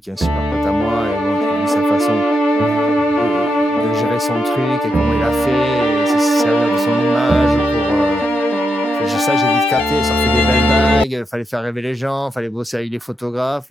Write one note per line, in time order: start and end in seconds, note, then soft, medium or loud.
0.20 1.20 D2 soft
0.20 0.54 A3 soft
0.20 4.90 D4 soft
0.20 4.90 A4 soft
0.52 0.83 D4 soft
0.82 1.13 F4 soft
1.12 1.43 D4 soft
1.42 1.73 A3 soft
1.71 2.01 D4 soft
2.00 2.32 F4 soft
2.31 2.58 D4 soft
2.59 3.54 A2 soft
2.59 2.90 A3 soft
2.88 3.19 D4 soft
3.18 3.48 F4 soft
3.47 3.78 D4 soft
3.76 4.07 A3 soft
4.06 4.37 D4 soft
4.36 4.66 F4 soft
4.65 4.94 D4 soft
4.94 5.89 D2 soft
4.94 5.25 G3 soft
4.94 9.54 D4 soft
4.94 9.12 A#4 soft
5.23 5.53 A#3 soft
5.52 5.83 D4 soft
5.81 6.12 G4 soft
6.10 6.41 D4 soft
6.40 6.69 A#3 soft
6.68 7.00 G3 soft
6.98 7.28 A#3 soft
7.29 8.29 D2 soft
7.29 7.61 D4 soft
7.59 7.91 G4 soft
7.90 8.23 D4 soft
8.22 8.53 A#3 soft
8.51 8.85 G3 soft
8.84 9.17 A#3 soft
9.15 9.49 D4 soft
9.15 9.81 G5 medium
9.48 9.78 G4 soft
9.78 11.04 D2 soft
9.78 11.04 A3 soft
9.78 11.04 A4 soft
9.78 11.02 F5 medium
11.00 11.04 E5 medium